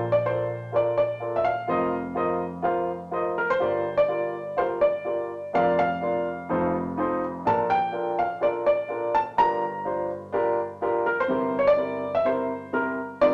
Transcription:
Already playing: A#1 A#2 C5
0.12 D5
0.25 F4 A4 A#4 C5 D5
0.72 F4 A4 A#4 D5
0.98 D5
1.20 F4 A4 A#4 D5
1.36 E5
1.44 F5
1.68 F1 F2 F4 A#4 C5 D#5
2.15 F4 A#4 C5 D#5
2.62 F4 A#4 C5 F5
3.11 F4 A#4 C5 D#5
3.38 A#4
3.50 C5
3.60 G1 G2 F4 G4 A#4 D5
3.97 D5
4.08 F4 G4 A#4 D5
4.57 F4 G4 A#4 C5 F5
4.81 D5
5.05 F4 G4 A#4 D5
5.53 F1 F2 D4 F4 A#4 D5 F5
5.79 F5
6.01 D4 F4 A#4 D5
6.49 F1 F2 D#4 F4 A4 C5
6.97 D#4 F4 A4 C5
7.45 A#1 A#2 D4 F4 A4 A#4 A5
7.70 G5
7.92 D4 F4 A4 A#4
8.19 F5
8.40 D4 F4 A4 A#4 D5
8.66 D5
8.88 D4 F4 A4 A#4
9.15 A5
9.37 G1 G2 D4 F4 G4 A#4 A#5
9.84 D4 F4 G4 C5
10.32 D4 F4 G4 A#4
10.81 D4 F4 G4 A#4
11.06 A#4
11.20 C5
11.28 G1 G2 C4 E4 G4 A#4
11.59 C#5
11.67 D5
11.76 C4 E4 G4 A#4
12.15 E5
12.25 C4 E4 G4 A#4 C5
12.73 C4 E4 G4 A#4
13.21 F1 F2 C4 D#4 F4 A#4 D5

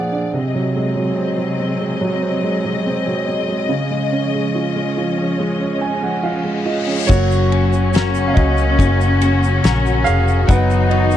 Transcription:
Already playing: A#2 F3 A#3 D4 F4 G#4 D5 F5 F#5
0.12 D4
0.33 C3 F#3 C4 G#4 D#5
0.54 F#3
0.76 G#3
0.96 F#3
1.17 C4
1.38 F#3
1.59 C4
1.80 G#3
2.01 F#3
2.22 C5
2.43 G#3
2.65 F#3
2.86 C4
3.07 F#3
3.27 C4
3.48 G#3
3.69 C#3 F3 C#4
3.91 G#3
4.12 C#4
4.34 G#3
4.55 F4
4.76 G#3
4.97 F4
5.18 C#4
5.39 G#3, reverse cymbal
5.61 C#5
5.81 C#4 G#5
6.02 G#3 F#5
6.23 F4 F5
6.44 G#3
6.66 F4 D#5
6.87 C#4
7.07 F#1 C#3 F#3 A#3 C#4 F#4 C#5, kick, crash
7.11 shaker
7.31 shaker
7.52 C#4, ride
7.73 shaker
7.94 C#4 F#4 A#4, snare, ride, shaker
8.15 shaker
8.27 F5
8.34 C#2 F#4 D#5, kick, ride
8.57 shaker
8.78 F#1 F#3 A#3 C#4, kick, ride, shaker
9.01 shaker
9.22 F#4, ride, shaker
9.44 shaker
9.64 A#1 C#4 F#4 A#4, snare, ride, shaker
9.86 shaker
10.04 F1 G#4 F5, ride, shaker
10.28 shaker
10.47 F#1 D#3 F#3 B3 D#4 B4 F#5, kick, ride, shaker
10.70 shaker
10.89 B3 F#4 D#5, ride
11.11 shaker

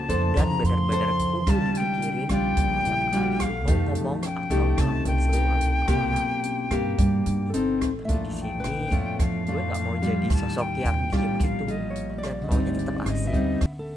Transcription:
Already playing: A#3 A5
0.09 F2 D4 A4 C5, kick, closed hi-hat
0.36 F2 F3 A#5, kick, cross-stick, closed hi-hat
0.63 F2 C6, closed hi-hat
0.92 D4 A4 C5, closed hi-hat
1.19 kick, closed hi-hat
1.46 D#2 D#3 G3 D4 F4 A5, kick, cross-stick, closed hi-hat
1.75 G5, closed hi-hat
2.02 closed hi-hat
2.29 A#1 G3 D4 F4 G5, kick, cross-stick, closed hi-hat
2.57 A#1 A#2, kick, closed hi-hat
2.85 A#1, closed hi-hat
3.12 G3 D4 F4, closed hi-hat
3.40 F5, kick, cross-stick, closed hi-hat
3.67 F2 F3 A3 D#4 G4, kick, closed hi-hat
3.95 closed hi-hat
4.23 G5, cross-stick, closed hi-hat
4.50 C2 A3 D#4 G4, kick, closed hi-hat
4.77 C2 C3 A5, kick, cross-stick, closed hi-hat
5.05 C2 G5, closed hi-hat
5.33 A3 D#4 G4, closed hi-hat
5.60 kick, closed hi-hat
5.88 C2 C3 A#3 F4 G4, kick, cross-stick, closed hi-hat
6.16 closed hi-hat
6.43 closed hi-hat
6.71 G2 A#3 F4 G4, kick, cross-stick, closed hi-hat
6.98 G2 G3, kick, closed hi-hat
7.26 G2, closed hi-hat
7.54 G1 C4 D#4 A4, closed hi-hat
7.81 A1, kick, cross-stick, closed hi-hat
8.08 A#1 A#2 A3 D4 F4, kick, closed hi-hat
8.36 closed hi-hat
8.42 G5
8.64 A#1, cross-stick, closed hi-hat
8.92 F2 A3 D4 F4, kick, closed hi-hat
9.19 F2 F3 F5, kick, cross-stick, closed hi-hat
9.46 A3 D4 F4, closed hi-hat
9.74 closed hi-hat
10.02 G3 D4 F4, closed hi-hat
10.29 D#2 D#3 A5, kick, cross-stick, closed hi-hat
10.58 G5, closed hi-hat
10.84 D#2, closed hi-hat
11.12 A#1 G3 D4 F4 G5, kick, cross-stick, closed hi-hat
11.40 A#1 A#2, kick, closed hi-hat
11.44 F5
11.67 G3 F4 D#5, closed hi-hat
11.95 closed hi-hat
12.23 cross-stick, closed hi-hat
12.50 G#1 G#2 G3 C4 D#4 D5, kick, closed hi-hat
12.79 closed hi-hat
13.05 G#1, cross-stick, closed hi-hat
13.10 D#5
13.33 D#2 G3 C4 D#4, kick, closed hi-hat
13.60 D#2 D#3, kick, cross-stick, closed hi-hat

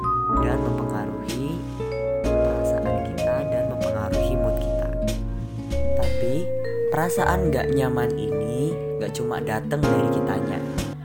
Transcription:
Already playing: A#3 C4 D#4 F#4
0.02 A#1 D#6
0.29 A3 C#4
0.34 B1 D#4 B5, brush sweep
0.40 G#4
1.28 brush sweep, snare, hi-hat pedal
1.92 C#5
2.24 A#1 A#3 C#4 F4 G#4 D#5, brush sweep, snare
2.86 F5
3.18 D#5, brush sweep, snare, hi-hat pedal
3.81 F2 C#5, snare
4.12 F1 C#4 F4 D#5, brush sweep, snare
5.07 brush sweep, snare, hi-hat pedal
5.39 A#1
5.70 C#2 C#5, snare
6.02 C5, kick, crash
6.65 A#4
7.59 A4
9.83 A#2 C4 C#4 F4 G#4 A#4, brush sweep, snare
10.78 G#2, snare, hi-hat pedal

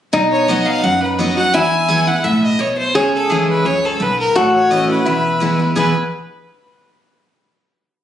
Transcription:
0.13 B1 B2 D#4
0.32 C#5
0.48 F#3 B3 D#4 F#4 D#5
0.66 F5
0.83 F#1 F#2 F#5
1.03 B4
1.19 F#3 B3 D#4 F#4 D#5
1.37 D#4 F#4 F#5
1.54 E2 E4 G#5
1.88 E3 G#3 B3 E4
2.07 B3 E4 F#5
2.24 B1 A2 E5
2.44 D#5
2.59 B2 C#5
2.78 C5
2.95 C#2 C#3 G#4 C#5
3.14 A4
3.30 E3 G#3 C#4 E4 G#4
3.49 B4
3.65 C#2 F#2 C#5
3.85 A4
4.00 B1 G#2 B4
4.20 A#4
4.35 A1 A2 F#4 A4
4.55 C#5
4.71 E3 A3 C#4 E4 D#5
4.89 C#4 E4 B4
5.06 E1 E2 E4
5.40 E3 G#3 B3 E4
5.59 B3 E4
5.75 E2 B2 E3 G#3 B3 E4 G#4 B4

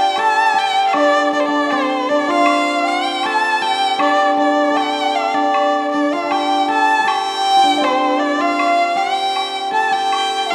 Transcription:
Already playing: C4 D4 F4 G4 G5
0.16 A4 A5, high woodblock, low woodblock
0.21 A5
0.51 G4 A5
0.59 G5
0.87 F5
0.93 D4 D5, high woodblock
0.98 D5
1.32 D4 D5
1.40 C5
1.46 D4 D5 F5 G5
1.51 C6 D6
1.59 G5 A5
1.65 F5
1.70 C4 C5 D5, high woodblock, low woodblock
2.09 D4 D5
2.20 G5
2.28 F4 F5
2.46 high woodblock
2.85 G5
3.23 A4 A5, high woodblock, low woodblock
3.61 G4 G5
3.98 D4 D5, high woodblock
4.36 D4 D5
4.71 A4
4.76 G4 G5, high woodblock, low woodblock
5.15 F5
5.19 C6 D6
5.25 G5 A5
5.30 D4 D5 F5
5.34 D5
5.54 high woodblock
5.91 D4 D5
6.12 F4 F5
6.24 A5
6.29 G4 G5, high woodblock, low woodblock
6.67 A4 A5
7.00 A4
7.04 G4 G5, high woodblock
7.56 F4
7.63 D4
7.74 D4 D5
7.81 C4 C5, high woodblock, low woodblock
7.86 C5
8.18 D5 F5
8.23 D5
8.39 F4 F5
8.59 high woodblock
8.95 G4 G5
9.36 high woodblock, low woodblock
9.71 A4 A5
9.84 A5
9.89 G4 G5
10.12 high woodblock
10.47 F5

